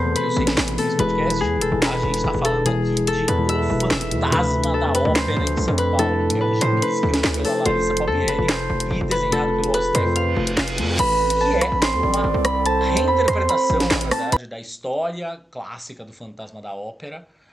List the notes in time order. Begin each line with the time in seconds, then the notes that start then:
Already playing: E2 B2 C3 E3 A3 B3 C4 G#4 A4 C5
0.04 B2 E3 A3 C4 A4
0.16 B4, closed hi-hat
0.35 A1 E3 A3 B3 C4 A4
0.47 snare, closed hi-hat
0.57 A1, snare, clap
0.68 closed hi-hat
0.77 B2 E3 A3 C4 A4, open hi-hat
0.98 E1 B2 E3 G#3 E4 G#4 B4, closed hi-hat
1.29 B2 E3 G#3 E4 G#4, closed hi-hat
1.41 E2 G#4
1.56 E1
1.61 A4, closed hi-hat
1.70 E1 B2 E3 G#3 E4 G#4
1.82 B4, snare, clap, closed hi-hat
2.03 E1
2.14 closed hi-hat
2.24 E1
2.34 E1
2.45 A4, closed hi-hat
2.64 B2 E3 G#3 E4 G#4, closed hi-hat
2.96 B2 E3 G#3 E4 G#4, closed hi-hat
3.07 A4, closed hi-hat
3.28 E2 B4, closed hi-hat
3.37 B2 E3 G#3 E4 B4
3.49 E5, closed hi-hat
3.68 E1 B2 E3 G#3 E4 B4
3.80 closed hi-hat
3.91 E1 E5, snare, clap
4.01 closed hi-hat
4.10 E2 B2 E3 G#3 E4 B4, closed hi-hat
4.31 D2 C3 F3 A3 D4 A4 B4, closed hi-hat
4.62 C3 F3 A3 D4 A4, closed hi-hat
4.74 A4
4.84 F2
4.95 B4, closed hi-hat
5.04 D2 C3 F3 A3 D4 A4
5.16 C5, snare, clap, closed hi-hat
5.26 A2
5.36 D2
5.47 closed hi-hat
5.57 C2
5.68 F2
5.78 B4, closed hi-hat
5.98 C3 F3 A3 D4 E4 A4, closed hi-hat
6.29 A2 C3 F3 A3 D4 B4, closed hi-hat
6.41 B4
6.61 A2 C5, closed hi-hat
6.71 C3 F3 A3 D4 A4
6.82 B4, closed hi-hat
7.02 D2 C3 F3 A3 D4 A4
7.14 snare, closed hi-hat
7.24 D2, snare, clap
7.34 closed hi-hat
7.43 C3 F3 A3 D4 A4 B4, open hi-hat
7.64 F1 C3 F3 A3 F4 A4 C5, closed hi-hat
7.95 C3 F3 A3 F4 A4, closed hi-hat
8.07 F2 A4
8.23 F1
8.28 B4, closed hi-hat
8.37 F1 C3 F3 A3 F4 A4
8.49 C5, snare, clap, closed hi-hat
8.70 F1
8.80 closed hi-hat
8.91 F1
9.01 F1
9.11 B4, closed hi-hat
9.31 C3 F3 A3 F4 A4, closed hi-hat
9.62 C3 F3 A3 F4 G#4, closed hi-hat
9.74 B4, closed hi-hat
9.95 F2 C5, closed hi-hat
10.04 C3 F3 A3 F4 B4
10.16 F5, closed hi-hat, reverse cymbal
10.35 F1 C3 F3 A3 F4 A4
10.47 closed hi-hat
10.57 F1 F5, snare, clap
10.68 closed hi-hat
10.77 F2 C3 F3 A3 F4 A4, closed hi-hat
10.99 A1 C4 A4 B4 B5, closed hi-hat, crash
11.30 closed hi-hat
11.41 A5
11.51 C2
11.61 B5, cross-stick, closed hi-hat
11.72 A1
11.82 C5 C6, snare, clap, closed hi-hat
11.93 E2
12.03 A1 D5
12.14 closed hi-hat
12.24 G#1
12.34 C2
12.45 B5, cross-stick, closed hi-hat
12.65 C5 A5, closed hi-hat
12.97 E2, closed hi-hat
13.08 B5
13.28 E2 C6, cross-stick, closed hi-hat
13.49 B5, closed hi-hat
13.70 A1
13.80 snare, closed hi-hat
13.90 A1, snare, clap
14.01 closed hi-hat
14.11 A5, cross-stick, open hi-hat
14.32 E1 E4 B4 G#5 B5, closed hi-hat